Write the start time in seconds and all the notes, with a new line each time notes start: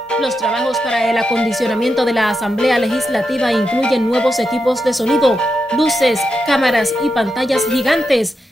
0.10 G4 A#4 D5 G5 A#5
0.26 C5
0.41 A#4 D5 G5 A#5
0.48 F5
0.55 A#4 D5 A#5
0.72 A#4 D5 G5 A#5
0.89 F5
1.03 A#4 D5 G5 A#5
1.18 A#4 D5 G5 A#5
1.35 A#4 D5 F5
1.50 D5
1.65 A#4 C5 D5 F5
1.81 A#4 D5 F5
1.96 A#4 D5 F5
2.28 A#4 D5 F5
2.43 D5 F5
2.59 A4 C5 F5
2.74 C5
2.90 A4 C5 D5 F5
3.05 C5 F5
3.22 A4 C5 F5
3.38 D5
3.52 A4 C5 F5
3.66 C5 F5
3.83 A#4 D5 F5 G5
4.14 A#4 D5 F5
4.30 D5 F5
4.45 A#4 D5 F5
4.76 A#4 D5 F5
4.92 D5 F5
5.07 G4 A#4 D5 G5 A#5
5.23 C5
5.38 A#4 D5 G5 A#5
5.53 A#4 D5 A#5
5.69 A#4 D5 G5 A#5
5.86 F5
6.00 A#4 D5 G5 A#5
6.16 A#4 D5 G5 A#5
6.30 A#4 D5 F5
6.47 D5
6.62 A#4 C5 D5 F5
6.76 A#4 F5
6.80 D5
6.95 A#4 D5 F5
7.25 A#4 D5 F5
7.40 D5 F5
7.53 A4 C5 F5
7.70 C5
7.84 A4 C5 D5 F5
8.01 C5 F5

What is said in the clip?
Los trabajos para el acondicionamiento de la Asamblea Legislativa incluyen nuevos equipos de sonido, luces, cámaras y pantallas gigantes